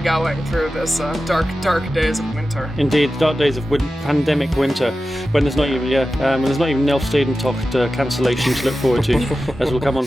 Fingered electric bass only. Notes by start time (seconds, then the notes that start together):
Already playing: C#1
0.53 E1
1.42 F#1
1.86 C#1
2.02 A1
2.32 A1
2.59 A1
2.76 A1
2.92 B1
3.48 A1
3.80 E2
4.52 F#2
5.25 A1
5.41 B1
6.14 D#2
7.03 A1
7.64 B1
8.55 C#2
8.97 A1
9.13 C#1
9.41 C#1
9.70 C#1
9.87 C#1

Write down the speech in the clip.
going through this uh, dark dark days of winter. Indeed, the dark days of win- pandemic winter, when there's not even yeah, um, and there's not even Elfstedentocht uh, cancellation to look forward to, as we'll come on